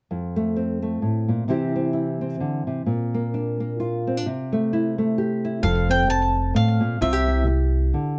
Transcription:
0.11 F2
0.36 A3
0.56 C4
0.82 A3
1.02 A2
1.28 A#2
1.48 C3 E3 C4 E4 G4
1.76 C4
1.93 E4
2.21 C4
2.40 D3
2.67 C3
2.86 A#2
3.14 A#3
3.34 D4
3.60 A#3
3.80 F4
4.07 C4
4.17 D4
4.26 C3
4.53 A3
4.73 E4
4.98 A3
5.18 G4
5.45 E4
5.62 F1 F2 A4 F5
5.89 C4 G5
6.08 A5, muted nylon-string guitar stroke
6.54 A2 F5
6.80 A#2
7.01 C2 C3 F4 E5
7.13 G4
7.28 E4
7.47 muted nylon-string guitar stroke
7.94 D3

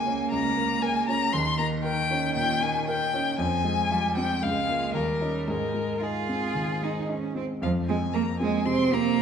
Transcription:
Already playing: C#2 A#3 A#4 G#5
0.06 C#4
0.31 C#2 A#5
0.57 A#3
0.82 A#4 G#5
1.08 C#4 A#5
1.33 D#2 D#3 C6
1.58 A#3 A#5
1.83 A#4 G5
2.10 C#4
2.35 A#2 G5
2.62 A#3 G#5
2.88 A#4 G5
3.14 C#4
3.38 F2 F3 G#5
3.64 G#3
3.91 G3 F4
4.16 C4 G5
4.42 C#2 G#3 F5
4.69 A#3 F4
4.94 D#2 G3 A#4
5.21 C#4 D#4
5.48 G#2 G#3 A#4
5.74 G#3
6.01 D#4 F4 G#4
6.29 C4
6.55 D#3
6.82 G#3 D#4
7.08 C#4 D#4
7.35 C4
7.62 F2 F3 F5
7.88 G#3 C4 G#5
8.14 A#3 A#5
8.40 G#3 C4 G#5
8.66 C3 C4 C6
8.91 A#3 C4 A#5
9.18 A#3

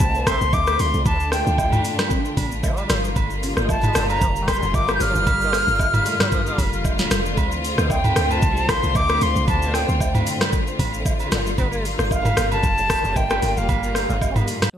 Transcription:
Already playing: D3 A3 C4 F4 A5
0.00 C2, kick, shaker
0.15 shaker
0.27 C6, kick, cross-stick, open hi-hat, high agogo, shaker
0.41 C2, shaker
0.53 D2 D6, kick, low woodblock, shaker
0.67 cross-stick, high agogo, shaker
0.79 D2 C6, open hi-hat, shaker
0.94 C2, shaker
1.06 D2 D4 A5, kick, high agogo, shaker
1.20 shaker
1.32 G5, cross-stick, open hi-hat, shaker
1.47 D2, shaker
1.58 kick, low woodblock, shaker
1.72 mid tom, high agogo, shaker
1.85 open hi-hat, shaker
1.99 cross-stick, snare, high agogo, shaker
2.10 kick, shaker
2.25 shaker
2.37 A1, kick, open hi-hat, high agogo, shaker
2.52 shaker
2.63 kick, low woodblock, shaker
2.77 high agogo, shaker
2.89 G1 G3 A#3, cross-stick, snare, open hi-hat, shaker
3.04 shaker
3.16 G1, kick, high agogo, shaker
3.30 shaker
3.43 open hi-hat, shaker
3.57 G1, cross-stick, shaker
3.69 A5, kick, low woodblock, shaker
3.83 mid tom, high agogo, shaker
3.95 G1, cross-stick, open hi-hat, shaker
4.10 A#5, high agogo, shaker
4.21 F1, kick, shaker
4.36 shaker
4.48 C6, kick, cross-stick, open hi-hat, high agogo, shaker
4.62 F1, shaker
4.74 G1 D6, kick, low woodblock, shaker
4.88 cross-stick, high agogo, shaker
4.95 G6
5.00 G1 F6, open hi-hat, shaker
5.15 F1, shaker
5.27 G1, kick, high agogo, shaker
5.41 shaker
5.53 cross-stick, open hi-hat, shaker
5.67 G1, shaker
5.79 kick, low woodblock, shaker
5.94 mid tom, high agogo, shaker
6.06 open hi-hat, shaker
6.20 cross-stick, snare, mid tom, high agogo, shaker
6.32 kick, shaker
6.46 shaker
6.58 F1, kick, open hi-hat, high agogo, shaker
6.73 shaker
6.85 kick, low woodblock, shaker
6.99 snare, high agogo, shaker
7.11 F1, cross-stick, snare, open hi-hat, shaker
7.26 shaker
7.37 D2 A3 C4, kick, high agogo, shaker
7.52 shaker
7.64 open hi-hat, shaker
7.78 D2, cross-stick, shaker
7.90 G5, kick, low woodblock, shaker
8.04 mid tom, high agogo, shaker
8.16 D2, cross-stick, open hi-hat, shaker
8.31 A5, high agogo, shaker
8.42 C2, kick, shaker
8.57 shaker
8.69 C6, kick, cross-stick, open hi-hat, high agogo, shaker
8.83 C2, shaker
8.95 D2 D6, kick, low woodblock, shaker
9.09 cross-stick, high agogo, shaker
9.21 D2 C6, open hi-hat, shaker
9.36 C2, shaker
9.48 D2 A5, kick, high agogo, shaker
9.62 shaker
9.74 G5, cross-stick, open hi-hat, shaker
9.88 D2, shaker
10.00 kick, low woodblock, shaker
10.15 mid tom, high agogo, shaker
10.27 open hi-hat, shaker
10.41 cross-stick, snare, high agogo, shaker
10.52 kick, shaker
10.67 shaker
10.79 A1, kick, open hi-hat, high agogo, shaker
10.94 shaker
11.06 kick, low woodblock, shaker
11.19 high agogo, shaker
11.32 G1 G3 A#3, cross-stick, snare, open hi-hat, shaker
11.46 shaker
11.58 G1, kick, high agogo, shaker
11.72 shaker
11.85 open hi-hat, shaker
11.99 G1, cross-stick, shaker
12.11 F5, kick, low woodblock, shaker
12.25 mid tom, high agogo, shaker
12.37 G1, cross-stick, open hi-hat, shaker
12.52 A5, high agogo, shaker
12.63 F1, kick, shaker
12.78 shaker
12.90 kick, cross-stick, open hi-hat, high agogo, shaker
13.04 F1, shaker
13.16 G1 G5, kick, low woodblock, shaker
13.30 cross-stick, high agogo, shaker
13.42 G1, open hi-hat, shaker
13.57 F1 F5, shaker
13.69 G1, kick, high agogo, shaker
13.83 shaker
13.95 cross-stick, open hi-hat, shaker
14.10 G1, shaker
14.21 kick, low woodblock, shaker
14.36 mid tom, high agogo, shaker
14.48 open hi-hat, shaker
14.62 cross-stick, snare, mid tom, high agogo, shaker

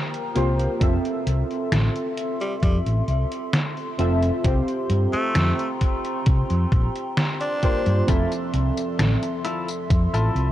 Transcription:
Already playing: A#3 F4 G4 A#4 C5 G5 A#5
0.14 closed hi-hat
0.35 C2 A#3 F4 G4 C5, closed hi-hat
0.59 closed hi-hat
0.80 F1 C4 F4 A4 E5 C6, kick, closed hi-hat
1.05 closed hi-hat
1.27 C2, closed hi-hat
1.51 closed hi-hat
1.72 A1, snare, closed hi-hat
1.96 closed hi-hat
2.17 closed hi-hat
2.41 G3, closed hi-hat
2.62 F2 G3, kick, closed hi-hat
2.86 A1, closed hi-hat
3.08 C2, closed hi-hat
3.32 closed hi-hat
3.54 snare, closed hi-hat
3.77 closed hi-hat
3.98 F1 C4 F4 A4 E5, closed hi-hat
4.23 closed hi-hat
4.44 C2 C4 F4 G4 C5 G5 A#5, kick, closed hi-hat
4.68 closed hi-hat
4.90 G2, closed hi-hat
5.13 A3, muted fingered electric bass stroke, closed hi-hat
5.35 F2, snare, closed hi-hat
5.59 closed hi-hat
5.81 kick, closed hi-hat
6.04 closed hi-hat
6.26 C3, kick, closed hi-hat
6.50 F2, closed hi-hat
6.72 A#1, kick, closed hi-hat
6.96 closed hi-hat
7.17 snare, closed hi-hat
7.41 D4, closed hi-hat
7.62 A#3 F4 G4 C5, kick, closed hi-hat
7.86 G2, closed hi-hat
8.07 F1 F3 C4 E4 F4 A4 E5, kick, closed hi-hat, tambourine
8.31 closed hi-hat, tambourine
8.53 C2, muted clean electric guitar stroke, closed hi-hat
8.77 closed hi-hat, tambourine
8.99 A1, muted clean electric guitar stroke, snare, closed hi-hat, tambourine
9.23 muted clean electric guitar stroke, closed hi-hat, tambourine
9.45 E4 F4 A4, closed hi-hat
9.68 closed hi-hat, tambourine
9.90 F2, muted clean electric guitar stroke, kick, closed hi-hat, tambourine
10.13 A1 E4 F4 A4, closed hi-hat, tambourine
10.35 C2, closed hi-hat

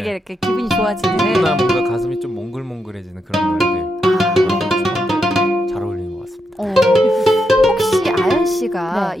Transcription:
0.43 F#4
0.71 F4
1.04 F#4
1.19 F4
1.35 F#4
1.46 F4
1.59 F#4
1.69 F4
3.34 D#4
3.60 F4
4.03 F#4
4.20 F4
4.36 F#4
4.49 F4
4.61 D#4
4.71 F4
4.85 F#4
4.95 F4
5.09 D#4
5.22 F4
5.31 D#4
5.36 F4
6.76 C5
6.82 A#4
6.95 A4
7.26 A4
7.50 C5
7.64 A#4
7.79 A4
7.93 F#4
8.05 F4
8.17 F#4
8.30 F4

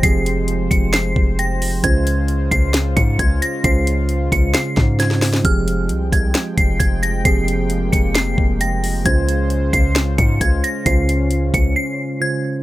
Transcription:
Already playing: F3 G#3 C4 G4 G#4 C5 G5
0.03 F1 F3 C4 G4 G#4 C7, kick, closed hi-hat
0.26 closed hi-hat
0.48 closed hi-hat
0.71 F1 C#7, kick, closed hi-hat
0.93 C7, snare, closed hi-hat
1.16 F1, kick
1.39 G5 A#6, closed hi-hat
1.62 open hi-hat
1.83 C#2 C#3 G#3 C#4 F4 C5 G#6, kick, closed hi-hat
2.07 closed hi-hat
2.28 closed hi-hat
2.51 C#2 C7, kick, closed hi-hat
2.74 snare, closed hi-hat
2.97 G#2 C#7, kick, closed hi-hat
3.19 C#2 G#6, kick, closed hi-hat
3.42 A#6, closed hi-hat
3.63 C#2 C#3 C#4 F4 C5 C7, kick, closed hi-hat
3.87 closed hi-hat
4.09 closed hi-hat
4.32 C#2 C#7, kick, closed hi-hat
4.54 C7, snare, closed hi-hat
4.77 G#2, kick, snare
4.98 C#3 C#4 F4 C5 G#6, snare, closed hi-hat
5.11 snare
5.22 snare, open hi-hat
5.33 snare
5.44 F1 F3 C4 G4 G#4 G5 F6, kick, closed hi-hat
5.68 closed hi-hat
5.89 C2, closed hi-hat
6.12 C2 G#6, kick, closed hi-hat
6.35 snare, closed hi-hat
6.58 F1 C7, kick, closed hi-hat
6.80 F1 G#6, kick, closed hi-hat
7.03 A#6, closed hi-hat
7.24 F1 F3 A#3 C4 G4 G#4 C7, kick, closed hi-hat
7.48 closed hi-hat
7.70 closed hi-hat
7.92 F1 C#7, kick, closed hi-hat
8.15 C7, snare, closed hi-hat
8.38 F1, kick
8.61 G5 A#6, closed hi-hat
8.84 open hi-hat
9.04 C#2 C#3 C#4 F4 C5 G#6, kick, closed hi-hat
9.29 closed hi-hat
9.50 closed hi-hat
9.73 C#2 C7, kick, closed hi-hat
9.96 snare, closed hi-hat
10.18 G#2 C#7, kick, closed hi-hat
10.41 C#2 G#6, kick, closed hi-hat
10.64 A#6, closed hi-hat
10.85 C#2 C#3 C#4 F4 C5 C7, kick, closed hi-hat
11.09 closed hi-hat
11.31 closed hi-hat
11.54 C#2 C#7, kick, closed hi-hat
11.76 C7
12.20 C#3 C#4 F4 C5 G#6

